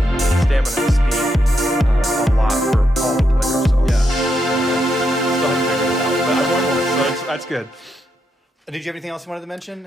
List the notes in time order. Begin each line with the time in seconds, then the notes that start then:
Already playing: F1 C4 F4 A4 C5 F5
0.19 open hi-hat
0.31 F2 C4 F4 A4 C5 F5
0.42 D4 D5, kick
0.65 open hi-hat
0.77 D4 F4 A#4 D5 F5
0.88 kick
1.11 D4 F4 A#4 D5 F5, open hi-hat
1.35 D4 A#4 D5, kick
1.46 open hi-hat
1.58 D4 F4 A#4 D5 F5, open hi-hat
1.81 kick
2.04 open hi-hat
2.27 C4 C5, kick
2.50 open hi-hat
2.61 C4 E4 G4 C5 G5
2.73 kick
2.96 C4 E4 G4 C5 E5, open hi-hat
3.19 kick
3.42 C4 E4 G4 C5 G5, open hi-hat
3.54 C4 E4 G4 C5 D5
3.65 kick
3.77 C4 E4 G4 C5 D5
3.88 kick, crash